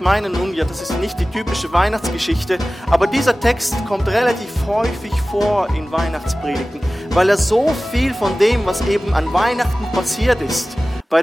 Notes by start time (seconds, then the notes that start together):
Already playing: A5 C#6
0.04 F#2 A2 E3 A3 C#4 E4, kick, snare, closed hi-hat
0.20 A3 C#4 E4, muted upright bass stroke, closed hi-hat
0.33 E2 E3 A3 C#4 E4, kick, snare, closed hi-hat
0.49 A3 C#4 E4, muted upright bass stroke, closed hi-hat
0.61 C#2 A2 E3 A3 C#4 E4, kick, closed hi-hat
0.73 C5
0.78 A3 C#4 E4 C#5, muted upright bass stroke, closed hi-hat
0.89 B1 E3 A3 C#4 E4 E5, snare, closed hi-hat
1.06 A3 C#4 E4 F#5, muted upright bass stroke, closed hi-hat
1.18 A1 A2 E3 A3 C#4 E4, kick, snare, closed hi-hat
1.34 A3 C#4 E4 B5, muted upright bass stroke, closed hi-hat
1.46 G#1 E3 A3 C#4 E4 C#6, kick, snare, closed hi-hat
1.63 A3 C#4 E4, muted upright bass stroke, closed hi-hat
1.73 B1 B2 D#3 A3 B3 D#6, kick, closed hi-hat
1.77 F#4
1.91 A3 B3 F#4, muted upright bass stroke, closed hi-hat
2.02 C#2 D#3 A3 B3 F#4, snare, closed hi-hat
2.18 A3 B3 F#4, muted upright bass stroke, closed hi-hat
2.30 G#2 B2 D#3 A3 B3 F#4, kick, closed hi-hat
2.46 A3 B3 F#4, muted upright bass stroke, closed hi-hat
2.58 F#2 D#3 A3 B3 F#4, kick, snare, closed hi-hat
2.74 A3 B3 F#4, muted upright bass stroke, closed hi-hat
2.86 E2 B2 E3 G#3 B3 E4 B5, kick, closed hi-hat
3.03 E3 G#3 B3 E4 G#5, muted upright bass stroke, closed hi-hat
3.14 G#2 E3 G#3 B3 E4, snare, closed hi-hat
3.30 E3 G#3 B3 E4, muted upright bass stroke, closed hi-hat
3.42 E2 B2 E3 G#3 B3 E4 B5, kick, snare, closed hi-hat
3.59 E3 G#3 B3 E4, muted upright bass stroke, closed hi-hat
3.70 A2 E3 G#3 G#5, kick, snare, closed hi-hat
3.87 E3 G#3 B3 E4, muted upright bass stroke, closed hi-hat
3.99 E2 G#2 B2 E3 G#3 B3 E4 E5, kick, closed hi-hat
4.11 F5
4.16 E3 G#3 B3 E4 F#5, muted upright bass stroke, closed hi-hat
4.26 F#2 E3 G#3 B3 E4 B4, snare, closed hi-hat
4.43 E3 G#3 B3 E4, muted upright bass stroke, closed hi-hat
4.55 E2 B2 E3 G#3 B3 E4, kick, snare, closed hi-hat
4.71 E3 G#3 B3 E4, muted upright bass stroke, closed hi-hat
4.83 C#2 E3 G#3 B3 E4, kick, snare, closed hi-hat
4.99 E3 G#3 B3 E4, muted upright bass stroke, closed hi-hat
5.12 B1 B2 D#3 A3 B3 F#4 B5, kick, closed hi-hat
5.27 A3 B3 F#4 G#5, muted upright bass stroke, closed hi-hat
5.39 G#1 D#3 A3 F#4, snare, closed hi-hat
5.56 A3 B3 F#4, muted upright bass stroke, closed hi-hat
5.67 A1 B2 D#3 A3 B3 F#4 B5, kick, closed hi-hat
5.84 A3 B3 F#4, muted upright bass stroke, closed hi-hat
5.96 B1 D#3 A3 B3 F#4 G#5, kick, snare, closed hi-hat
6.12 A3 B3 F#4, muted upright bass stroke, closed hi-hat
6.24 E2 B2 E3 G#3 B3 E4 E5, kick, closed hi-hat
6.36 E4 F5
6.41 E3 G#3 B3 F#5, muted upright bass stroke, closed hi-hat
6.53 D#2 E3 G#3 B3 E4 B4, snare, closed hi-hat
6.69 E3 G#3 B3 E4, muted upright bass stroke, closed hi-hat
6.81 E2 B2 E3 G#3 B3 E4, kick, snare, closed hi-hat
6.97 E3 G#3 B3 E4, muted upright bass stroke, closed hi-hat
7.09 G#2 E3 G#3 B3 E4, kick, snare, closed hi-hat
7.25 E3 G#3 B3 E4, muted upright bass stroke, closed hi-hat
7.37 A1 A2 E3 A3 C#4 E4, kick, ride
7.54 A3 C#4 E4, muted upright bass stroke, ride
7.62 A2 C5
7.66 A1 E3 A3 C#4 E4 C#5, snare, ride
7.82 A3 C#4 E4 E5, muted upright bass stroke, ride
7.94 G#1 E3 A3 C#4 E4, kick, ride
8.10 A3 C#4 E4 F#5, muted upright bass stroke, ride
8.22 F#1 A2 E3 A3 C#4 E4 G#5, snare, ride
8.38 A3 C#4 E4, muted upright bass stroke, ride
8.51 E1 E2 B2 E3 G#3 B3 E4 B5, kick, ride
8.67 E3 G#3 B3 E4 B4 E5, ride
8.79 E2 B2 E3 G#3 B3 E4, kick, snare, ride
8.95 E3 G#3 B3 E4, muted upright bass stroke, ride
9.07 B1 E3 G#3 B3 E4, kick, ride
9.22 E3 G#3 B3 E4 B5, ride
9.35 E2 B2 E3 G#3 B3 E4 D6, snare, ride
9.46 B5
9.51 E3 G#3 B3 E4, muted upright bass stroke, ride
9.56 B5
9.63 B1 B2 D#3 A3 B3 F#4 D6, kick, ride
9.74 B5
9.80 A3 B3 F#4 F#5 A5, ride
9.91 B2 D#3 A3 B3 F#4, snare, ride
10.08 A3 B3 F#4, muted upright bass stroke, ride
10.20 F#1 D#3 A3 B3 F#4, kick, ride
10.36 A3 B3 F#4, ride
10.48 B2 D#3 A3 B3 F#4, snare, ride
10.64 A3 B3 F#4, muted upright bass stroke, snare, ride
10.76 B1 B2 D#3 A3 B3 F#4, kick, ride
10.92 A3 B3 F#4, ride